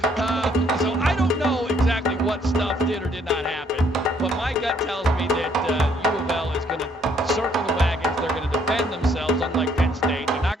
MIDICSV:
0, 0, Header, 1, 4, 480
1, 0, Start_track
1, 0, Tempo, 501672
1, 1004, Time_signature, 4, 2, 24, 8
1, 5320, Tempo, 496278
1, 10117, End_track
2, 0, Start_track
2, 0, Title_t, "Bombo"
2, 37, Note_on_c, 9, 37, 78
2, 133, Note_off_c, 9, 37, 0
2, 181, Note_on_c, 9, 37, 29
2, 277, Note_off_c, 9, 37, 0
2, 421, Note_on_c, 9, 43, 66
2, 517, Note_off_c, 9, 43, 0
2, 527, Note_on_c, 9, 37, 27
2, 623, Note_off_c, 9, 37, 0
2, 659, Note_on_c, 9, 37, 80
2, 755, Note_off_c, 9, 37, 0
2, 902, Note_on_c, 9, 37, 34
2, 997, Note_off_c, 9, 37, 0
2, 1004, Note_on_c, 9, 43, 93
2, 1099, Note_off_c, 9, 43, 0
2, 1382, Note_on_c, 9, 37, 71
2, 1478, Note_off_c, 9, 37, 0
2, 1622, Note_on_c, 9, 37, 33
2, 1718, Note_off_c, 9, 37, 0
2, 1727, Note_on_c, 9, 37, 35
2, 1727, Note_on_c, 9, 43, 104
2, 1823, Note_off_c, 9, 37, 0
2, 1823, Note_off_c, 9, 43, 0
2, 1970, Note_on_c, 9, 37, 90
2, 2066, Note_off_c, 9, 37, 0
2, 2341, Note_on_c, 9, 43, 65
2, 2437, Note_off_c, 9, 43, 0
2, 2452, Note_on_c, 9, 37, 30
2, 2547, Note_off_c, 9, 37, 0
2, 2585, Note_on_c, 9, 37, 82
2, 2681, Note_off_c, 9, 37, 0
2, 2691, Note_on_c, 9, 37, 26
2, 2786, Note_off_c, 9, 37, 0
2, 2925, Note_on_c, 9, 37, 24
2, 2925, Note_on_c, 9, 43, 78
2, 3021, Note_off_c, 9, 37, 0
2, 3021, Note_off_c, 9, 43, 0
2, 3305, Note_on_c, 9, 37, 68
2, 3401, Note_off_c, 9, 37, 0
2, 3543, Note_on_c, 9, 37, 30
2, 3639, Note_off_c, 9, 37, 0
2, 3645, Note_on_c, 9, 43, 103
2, 3741, Note_off_c, 9, 43, 0
2, 3886, Note_on_c, 9, 37, 83
2, 3982, Note_off_c, 9, 37, 0
2, 4021, Note_on_c, 9, 37, 32
2, 4117, Note_off_c, 9, 37, 0
2, 4258, Note_on_c, 9, 43, 76
2, 4353, Note_off_c, 9, 43, 0
2, 4365, Note_on_c, 9, 37, 31
2, 4461, Note_off_c, 9, 37, 0
2, 4493, Note_on_c, 9, 37, 86
2, 4588, Note_off_c, 9, 37, 0
2, 4731, Note_on_c, 9, 37, 33
2, 4826, Note_off_c, 9, 37, 0
2, 4840, Note_on_c, 9, 37, 27
2, 4840, Note_on_c, 9, 43, 90
2, 4935, Note_off_c, 9, 37, 0
2, 4935, Note_off_c, 9, 43, 0
2, 5206, Note_on_c, 9, 37, 69
2, 5302, Note_off_c, 9, 37, 0
2, 5446, Note_on_c, 9, 37, 29
2, 5543, Note_off_c, 9, 37, 0
2, 5545, Note_on_c, 9, 43, 108
2, 5642, Note_off_c, 9, 43, 0
2, 5794, Note_on_c, 9, 37, 105
2, 5891, Note_off_c, 9, 37, 0
2, 5930, Note_on_c, 9, 37, 29
2, 6026, Note_off_c, 9, 37, 0
2, 6173, Note_on_c, 9, 43, 80
2, 6269, Note_off_c, 9, 43, 0
2, 6287, Note_on_c, 9, 37, 30
2, 6384, Note_off_c, 9, 37, 0
2, 6419, Note_on_c, 9, 37, 78
2, 6516, Note_off_c, 9, 37, 0
2, 6664, Note_on_c, 9, 37, 31
2, 6760, Note_off_c, 9, 37, 0
2, 6768, Note_on_c, 9, 37, 26
2, 6768, Note_on_c, 9, 43, 88
2, 6865, Note_off_c, 9, 37, 0
2, 6865, Note_off_c, 9, 43, 0
2, 7142, Note_on_c, 9, 37, 80
2, 7238, Note_off_c, 9, 37, 0
2, 7387, Note_on_c, 9, 37, 28
2, 7484, Note_off_c, 9, 37, 0
2, 7489, Note_on_c, 9, 43, 97
2, 7585, Note_off_c, 9, 43, 0
2, 7727, Note_on_c, 9, 37, 91
2, 7823, Note_off_c, 9, 37, 0
2, 7863, Note_on_c, 9, 37, 27
2, 7959, Note_off_c, 9, 37, 0
2, 8103, Note_on_c, 9, 43, 81
2, 8200, Note_off_c, 9, 43, 0
2, 8204, Note_on_c, 9, 37, 32
2, 8301, Note_off_c, 9, 37, 0
2, 8334, Note_on_c, 9, 37, 77
2, 8431, Note_off_c, 9, 37, 0
2, 8575, Note_on_c, 9, 37, 30
2, 8672, Note_off_c, 9, 37, 0
2, 8676, Note_on_c, 9, 37, 26
2, 8676, Note_on_c, 9, 43, 87
2, 8773, Note_off_c, 9, 37, 0
2, 8773, Note_off_c, 9, 43, 0
2, 8812, Note_on_c, 9, 37, 33
2, 8909, Note_off_c, 9, 37, 0
2, 8918, Note_on_c, 9, 37, 29
2, 9015, Note_off_c, 9, 37, 0
2, 9057, Note_on_c, 9, 37, 76
2, 9154, Note_off_c, 9, 37, 0
2, 9292, Note_on_c, 9, 37, 29
2, 9389, Note_off_c, 9, 37, 0
2, 9402, Note_on_c, 9, 43, 101
2, 9499, Note_off_c, 9, 43, 0
2, 9641, Note_on_c, 9, 37, 89
2, 9738, Note_off_c, 9, 37, 0
2, 10020, Note_on_c, 9, 43, 85
2, 10116, Note_off_c, 9, 43, 0
2, 10117, End_track
3, 0, Start_track
3, 0, Title_t, "Djembe"
3, 35, Note_on_c, 9, 62, 94
3, 131, Note_off_c, 9, 62, 0
3, 166, Note_on_c, 9, 63, 57
3, 173, Note_off_c, 9, 63, 0
3, 173, Note_on_c, 9, 63, 72
3, 268, Note_on_c, 9, 62, 72
3, 269, Note_off_c, 9, 63, 0
3, 276, Note_on_c, 9, 63, 77
3, 363, Note_off_c, 9, 62, 0
3, 372, Note_off_c, 9, 63, 0
3, 412, Note_on_c, 9, 64, 58
3, 416, Note_on_c, 9, 62, 73
3, 507, Note_off_c, 9, 64, 0
3, 508, Note_on_c, 9, 63, 70
3, 512, Note_off_c, 9, 62, 0
3, 530, Note_on_c, 9, 64, 78
3, 603, Note_off_c, 9, 63, 0
3, 626, Note_off_c, 9, 64, 0
3, 665, Note_on_c, 9, 62, 99
3, 754, Note_off_c, 9, 62, 0
3, 754, Note_on_c, 9, 62, 64
3, 771, Note_on_c, 9, 63, 79
3, 850, Note_off_c, 9, 62, 0
3, 867, Note_off_c, 9, 63, 0
3, 903, Note_on_c, 9, 63, 78
3, 992, Note_off_c, 9, 63, 0
3, 992, Note_on_c, 9, 63, 68
3, 992, Note_on_c, 9, 64, 66
3, 1015, Note_on_c, 9, 62, 75
3, 1088, Note_off_c, 9, 63, 0
3, 1088, Note_off_c, 9, 64, 0
3, 1110, Note_off_c, 9, 62, 0
3, 1141, Note_on_c, 9, 64, 91
3, 1237, Note_off_c, 9, 64, 0
3, 1367, Note_on_c, 9, 62, 21
3, 1367, Note_on_c, 9, 63, 52
3, 1383, Note_off_c, 9, 63, 0
3, 1383, Note_on_c, 9, 63, 97
3, 1463, Note_off_c, 9, 62, 0
3, 1476, Note_on_c, 9, 62, 24
3, 1479, Note_off_c, 9, 63, 0
3, 1571, Note_off_c, 9, 62, 0
3, 1626, Note_on_c, 9, 63, 75
3, 1710, Note_off_c, 9, 63, 0
3, 1710, Note_on_c, 9, 62, 71
3, 1710, Note_on_c, 9, 63, 75
3, 1710, Note_on_c, 9, 64, 71
3, 1726, Note_off_c, 9, 63, 0
3, 1726, Note_on_c, 9, 63, 93
3, 1805, Note_off_c, 9, 62, 0
3, 1805, Note_off_c, 9, 64, 0
3, 1822, Note_off_c, 9, 63, 0
3, 1956, Note_on_c, 9, 62, 22
3, 1965, Note_on_c, 9, 63, 73
3, 2051, Note_off_c, 9, 62, 0
3, 2061, Note_off_c, 9, 63, 0
3, 2093, Note_on_c, 9, 62, 21
3, 2093, Note_on_c, 9, 63, 58
3, 2101, Note_off_c, 9, 63, 0
3, 2101, Note_on_c, 9, 63, 97
3, 2188, Note_off_c, 9, 62, 0
3, 2188, Note_on_c, 9, 62, 71
3, 2196, Note_off_c, 9, 63, 0
3, 2284, Note_off_c, 9, 62, 0
3, 2327, Note_on_c, 9, 64, 57
3, 2339, Note_on_c, 9, 63, 77
3, 2423, Note_off_c, 9, 64, 0
3, 2433, Note_on_c, 9, 64, 41
3, 2435, Note_off_c, 9, 63, 0
3, 2437, Note_on_c, 9, 63, 90
3, 2528, Note_off_c, 9, 64, 0
3, 2533, Note_off_c, 9, 63, 0
3, 2567, Note_on_c, 9, 64, 51
3, 2663, Note_off_c, 9, 64, 0
3, 2678, Note_on_c, 9, 62, 59
3, 2683, Note_on_c, 9, 63, 86
3, 2773, Note_off_c, 9, 62, 0
3, 2779, Note_off_c, 9, 63, 0
3, 2813, Note_on_c, 9, 62, 48
3, 2909, Note_off_c, 9, 62, 0
3, 2916, Note_on_c, 9, 62, 25
3, 2916, Note_on_c, 9, 63, 79
3, 2916, Note_on_c, 9, 64, 70
3, 3012, Note_off_c, 9, 62, 0
3, 3012, Note_off_c, 9, 63, 0
3, 3012, Note_off_c, 9, 64, 0
3, 3152, Note_on_c, 9, 62, 74
3, 3248, Note_off_c, 9, 62, 0
3, 3288, Note_on_c, 9, 63, 52
3, 3383, Note_off_c, 9, 63, 0
3, 3522, Note_on_c, 9, 62, 24
3, 3618, Note_off_c, 9, 62, 0
3, 3621, Note_on_c, 9, 62, 73
3, 3621, Note_on_c, 9, 63, 76
3, 3621, Note_on_c, 9, 64, 72
3, 3639, Note_off_c, 9, 63, 0
3, 3639, Note_on_c, 9, 63, 68
3, 3717, Note_off_c, 9, 62, 0
3, 3717, Note_off_c, 9, 64, 0
3, 3735, Note_off_c, 9, 63, 0
3, 3778, Note_on_c, 9, 62, 78
3, 3873, Note_off_c, 9, 62, 0
3, 3873, Note_on_c, 9, 62, 22
3, 3969, Note_off_c, 9, 62, 0
3, 4004, Note_on_c, 9, 63, 61
3, 4017, Note_off_c, 9, 63, 0
3, 4017, Note_on_c, 9, 63, 79
3, 4105, Note_on_c, 9, 62, 76
3, 4113, Note_off_c, 9, 63, 0
3, 4128, Note_off_c, 9, 62, 0
3, 4128, Note_on_c, 9, 62, 77
3, 4223, Note_off_c, 9, 62, 0
3, 4239, Note_on_c, 9, 64, 54
3, 4334, Note_off_c, 9, 64, 0
3, 4342, Note_on_c, 9, 63, 66
3, 4438, Note_off_c, 9, 63, 0
3, 4477, Note_on_c, 9, 62, 25
3, 4573, Note_off_c, 9, 62, 0
3, 4580, Note_on_c, 9, 62, 81
3, 4676, Note_off_c, 9, 62, 0
3, 4826, Note_on_c, 9, 62, 27
3, 4826, Note_on_c, 9, 63, 82
3, 4826, Note_on_c, 9, 64, 77
3, 4841, Note_off_c, 9, 62, 0
3, 4841, Note_on_c, 9, 62, 93
3, 4922, Note_off_c, 9, 63, 0
3, 4922, Note_off_c, 9, 64, 0
3, 4936, Note_off_c, 9, 62, 0
3, 4971, Note_on_c, 9, 63, 84
3, 5066, Note_on_c, 9, 62, 69
3, 5067, Note_off_c, 9, 63, 0
3, 5075, Note_off_c, 9, 62, 0
3, 5075, Note_on_c, 9, 62, 77
3, 5171, Note_off_c, 9, 62, 0
3, 5201, Note_on_c, 9, 63, 53
3, 5297, Note_off_c, 9, 63, 0
3, 5307, Note_on_c, 9, 62, 95
3, 5404, Note_off_c, 9, 62, 0
3, 5442, Note_on_c, 9, 63, 76
3, 5538, Note_off_c, 9, 63, 0
3, 5551, Note_on_c, 9, 62, 86
3, 5551, Note_on_c, 9, 63, 85
3, 5551, Note_on_c, 9, 64, 81
3, 5648, Note_off_c, 9, 62, 0
3, 5648, Note_off_c, 9, 63, 0
3, 5648, Note_off_c, 9, 64, 0
3, 5789, Note_on_c, 9, 62, 114
3, 5798, Note_off_c, 9, 62, 0
3, 5798, Note_on_c, 9, 62, 27
3, 5894, Note_off_c, 9, 62, 0
3, 5926, Note_on_c, 9, 63, 77
3, 5932, Note_off_c, 9, 63, 0
3, 5932, Note_on_c, 9, 63, 57
3, 6029, Note_off_c, 9, 63, 0
3, 6029, Note_on_c, 9, 62, 86
3, 6036, Note_off_c, 9, 62, 0
3, 6036, Note_on_c, 9, 62, 83
3, 6133, Note_off_c, 9, 62, 0
3, 6179, Note_on_c, 9, 64, 68
3, 6276, Note_off_c, 9, 64, 0
3, 6289, Note_on_c, 9, 63, 86
3, 6386, Note_off_c, 9, 63, 0
3, 6536, Note_on_c, 9, 62, 80
3, 6632, Note_off_c, 9, 62, 0
3, 6747, Note_on_c, 9, 62, 78
3, 6774, Note_off_c, 9, 62, 0
3, 6774, Note_on_c, 9, 62, 25
3, 6774, Note_on_c, 9, 63, 83
3, 6774, Note_on_c, 9, 64, 86
3, 6870, Note_off_c, 9, 62, 0
3, 6870, Note_off_c, 9, 63, 0
3, 6870, Note_off_c, 9, 64, 0
3, 6888, Note_on_c, 9, 62, 84
3, 6985, Note_off_c, 9, 62, 0
3, 6993, Note_on_c, 9, 62, 75
3, 7008, Note_off_c, 9, 62, 0
3, 7008, Note_on_c, 9, 62, 89
3, 7105, Note_off_c, 9, 62, 0
3, 7146, Note_on_c, 9, 63, 58
3, 7237, Note_on_c, 9, 62, 85
3, 7243, Note_off_c, 9, 63, 0
3, 7334, Note_off_c, 9, 62, 0
3, 7376, Note_on_c, 9, 62, 83
3, 7392, Note_off_c, 9, 62, 0
3, 7392, Note_on_c, 9, 62, 23
3, 7482, Note_off_c, 9, 62, 0
3, 7482, Note_on_c, 9, 62, 69
3, 7489, Note_off_c, 9, 62, 0
3, 7489, Note_on_c, 9, 62, 86
3, 7489, Note_on_c, 9, 63, 85
3, 7489, Note_on_c, 9, 64, 84
3, 7586, Note_off_c, 9, 62, 0
3, 7586, Note_off_c, 9, 63, 0
3, 7586, Note_off_c, 9, 64, 0
3, 7723, Note_on_c, 9, 62, 87
3, 7729, Note_off_c, 9, 62, 0
3, 7729, Note_on_c, 9, 62, 25
3, 7825, Note_off_c, 9, 62, 0
3, 7848, Note_on_c, 9, 62, 70
3, 7862, Note_on_c, 9, 63, 72
3, 7945, Note_off_c, 9, 62, 0
3, 7959, Note_off_c, 9, 63, 0
3, 7963, Note_on_c, 9, 62, 74
3, 7967, Note_off_c, 9, 62, 0
3, 7967, Note_on_c, 9, 62, 90
3, 8063, Note_off_c, 9, 62, 0
3, 8098, Note_on_c, 9, 64, 58
3, 8195, Note_off_c, 9, 64, 0
3, 8199, Note_on_c, 9, 63, 77
3, 8202, Note_on_c, 9, 62, 77
3, 8296, Note_off_c, 9, 63, 0
3, 8299, Note_off_c, 9, 62, 0
3, 8334, Note_on_c, 9, 62, 82
3, 8431, Note_off_c, 9, 62, 0
3, 8442, Note_on_c, 9, 62, 82
3, 8539, Note_off_c, 9, 62, 0
3, 8686, Note_on_c, 9, 63, 97
3, 8692, Note_off_c, 9, 63, 0
3, 8692, Note_on_c, 9, 62, 30
3, 8692, Note_on_c, 9, 63, 89
3, 8692, Note_on_c, 9, 64, 82
3, 8788, Note_off_c, 9, 62, 0
3, 8788, Note_off_c, 9, 63, 0
3, 8788, Note_off_c, 9, 64, 0
3, 8817, Note_on_c, 9, 62, 24
3, 8914, Note_off_c, 9, 62, 0
3, 8925, Note_on_c, 9, 62, 80
3, 8929, Note_on_c, 9, 63, 102
3, 9022, Note_off_c, 9, 62, 0
3, 9026, Note_off_c, 9, 63, 0
3, 9062, Note_on_c, 9, 62, 24
3, 9062, Note_on_c, 9, 63, 57
3, 9159, Note_off_c, 9, 62, 0
3, 9159, Note_off_c, 9, 63, 0
3, 9165, Note_on_c, 9, 62, 26
3, 9172, Note_on_c, 9, 63, 98
3, 9262, Note_off_c, 9, 62, 0
3, 9269, Note_off_c, 9, 63, 0
3, 9401, Note_on_c, 9, 62, 82
3, 9401, Note_on_c, 9, 63, 78
3, 9417, Note_off_c, 9, 63, 0
3, 9417, Note_on_c, 9, 63, 99
3, 9497, Note_off_c, 9, 62, 0
3, 9514, Note_off_c, 9, 63, 0
3, 9652, Note_on_c, 9, 63, 108
3, 9749, Note_off_c, 9, 63, 0
3, 9778, Note_on_c, 9, 63, 64
3, 9875, Note_off_c, 9, 63, 0
3, 9883, Note_on_c, 9, 62, 72
3, 9884, Note_off_c, 9, 62, 0
3, 9884, Note_on_c, 9, 62, 98
3, 9981, Note_off_c, 9, 62, 0
3, 10018, Note_on_c, 9, 62, 24
3, 10018, Note_on_c, 9, 64, 53
3, 10115, Note_off_c, 9, 62, 0
3, 10115, Note_off_c, 9, 64, 0
3, 10117, End_track
4, 0, Start_track
4, 0, Title_t, "Drums"
4, 37, Note_on_c, 9, 56, 46
4, 133, Note_off_c, 9, 56, 0
4, 523, Note_on_c, 9, 56, 44
4, 619, Note_off_c, 9, 56, 0
4, 769, Note_on_c, 9, 56, 46
4, 864, Note_off_c, 9, 56, 0
4, 1245, Note_on_c, 9, 56, 61
4, 1341, Note_off_c, 9, 56, 0
4, 1623, Note_on_c, 9, 56, 47
4, 1718, Note_off_c, 9, 56, 0
4, 1964, Note_on_c, 9, 56, 42
4, 2059, Note_off_c, 9, 56, 0
4, 2446, Note_on_c, 9, 56, 43
4, 2541, Note_off_c, 9, 56, 0
4, 2686, Note_on_c, 9, 56, 42
4, 2782, Note_off_c, 9, 56, 0
4, 3160, Note_on_c, 9, 56, 54
4, 3255, Note_off_c, 9, 56, 0
4, 3536, Note_on_c, 9, 56, 46
4, 3632, Note_off_c, 9, 56, 0
4, 3877, Note_on_c, 9, 56, 42
4, 3972, Note_off_c, 9, 56, 0
4, 4360, Note_on_c, 9, 56, 48
4, 4456, Note_off_c, 9, 56, 0
4, 4601, Note_on_c, 9, 56, 45
4, 4696, Note_off_c, 9, 56, 0
4, 5070, Note_on_c, 9, 56, 60
4, 5165, Note_off_c, 9, 56, 0
4, 5443, Note_on_c, 9, 56, 49
4, 5540, Note_off_c, 9, 56, 0
4, 5794, Note_on_c, 9, 56, 48
4, 5891, Note_off_c, 9, 56, 0
4, 6274, Note_on_c, 9, 56, 44
4, 6371, Note_off_c, 9, 56, 0
4, 6516, Note_on_c, 9, 56, 37
4, 6613, Note_off_c, 9, 56, 0
4, 7002, Note_on_c, 9, 56, 49
4, 7099, Note_off_c, 9, 56, 0
4, 7376, Note_on_c, 9, 56, 43
4, 7473, Note_off_c, 9, 56, 0
4, 7726, Note_on_c, 9, 56, 44
4, 7823, Note_off_c, 9, 56, 0
4, 8202, Note_on_c, 9, 56, 42
4, 8299, Note_off_c, 9, 56, 0
4, 8450, Note_on_c, 9, 56, 45
4, 8547, Note_off_c, 9, 56, 0
4, 8926, Note_on_c, 9, 56, 56
4, 9023, Note_off_c, 9, 56, 0
4, 9297, Note_on_c, 9, 56, 45
4, 9393, Note_off_c, 9, 56, 0
4, 9645, Note_on_c, 9, 56, 46
4, 9741, Note_off_c, 9, 56, 0
4, 10117, End_track
0, 0, End_of_file